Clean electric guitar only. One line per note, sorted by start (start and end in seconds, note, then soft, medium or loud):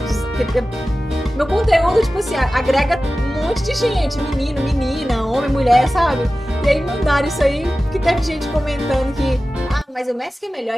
0.35 0.46 A#3 medium
0.35 0.47 D#4 medium
0.35 0.47 G4 medium
0.35 0.47 A#4 medium
0.73 0.84 A#3 medium
0.73 0.84 D#4 medium
0.73 0.85 G4 medium
0.73 0.85 A#4 medium
1.11 1.23 A#3 medium
1.11 1.23 D#4 medium
1.11 1.23 G4 medium
1.11 1.23 A#4 loud
1.49 1.61 A#3 medium
1.49 1.61 D#4 medium
1.49 1.61 G4 medium
1.49 1.61 A#4 medium
1.89 2.00 A#3 medium
1.89 2.00 D4 medium
1.89 2.00 G4 medium
1.89 2.01 A#4 loud
2.27 2.38 A#3 medium
2.27 2.38 D4 medium
2.27 2.38 G4 medium
2.27 2.39 A#4 medium
2.65 2.76 A#3 medium
2.65 2.77 D4 medium
2.65 2.77 G4 medium
2.65 2.77 A#4 loud
3.02 3.14 A#3 medium
3.02 3.15 D4 loud
3.02 3.15 G4 medium
3.02 3.15 A#4 loud
3.42 3.53 A#3 medium
3.42 3.53 D4 medium
3.42 3.54 G4 medium
3.42 3.54 A#4 medium
3.81 3.92 A#3 medium
3.81 3.92 D4 medium
3.81 3.92 G4 medium
3.81 3.92 A#4 medium
4.18 4.30 A#3 medium
4.18 4.30 D4 medium
4.18 4.31 G4 medium
4.18 4.31 A#4 medium
4.57 4.69 A#3 medium
4.57 4.68 D4 medium
4.57 4.69 G4 medium
4.57 4.69 A#4 medium
4.94 5.06 A#3 medium
4.94 5.06 D#4 medium
4.94 5.07 G4 medium
4.94 5.07 A#4 medium
5.34 5.45 A#3 medium
5.34 5.46 D#4 medium
5.34 5.46 G4 medium
5.34 5.46 A#4 medium
5.72 5.84 A#3 medium
5.72 5.84 D#4 medium
5.72 5.84 G4 medium
5.72 5.84 A#4 medium
6.10 6.22 A#3 medium
6.10 6.23 D#4 medium
6.10 6.23 G4 medium
6.10 6.23 A#4 loud
6.47 6.60 A#3 medium
6.47 6.60 D#4 medium
6.47 6.60 G4 medium
6.47 6.60 A#4 medium
6.87 6.99 A#3 medium
6.87 6.99 D#4 medium
6.87 7.00 G4 medium
6.87 6.99 A#4 medium
7.26 7.37 A#3 medium
7.26 7.38 D#4 medium
7.26 7.37 G4 medium
7.26 7.38 A#4 medium
7.64 7.75 A#3 medium
7.64 7.76 D#4 medium
7.64 7.76 G4 loud
7.64 7.76 A#4 loud
8.02 8.14 A#3 medium
8.02 8.14 D4 medium
8.02 8.14 G4 medium
8.02 8.14 A#4 medium
8.40 8.52 A#3 medium
8.40 8.52 D4 medium
8.40 8.53 G4 medium
8.40 8.52 A#4 loud
8.78 8.90 A#3 medium
8.78 8.90 D4 medium
8.78 8.91 G4 medium
8.78 8.91 A#4 loud
9.16 9.28 A#3 medium
9.16 9.28 D4 medium
9.16 9.29 G4 medium
9.16 9.29 A#4 loud
9.54 9.67 C4 medium
9.54 9.67 F4 medium
9.54 9.67 A4 medium
9.54 9.67 C5 loud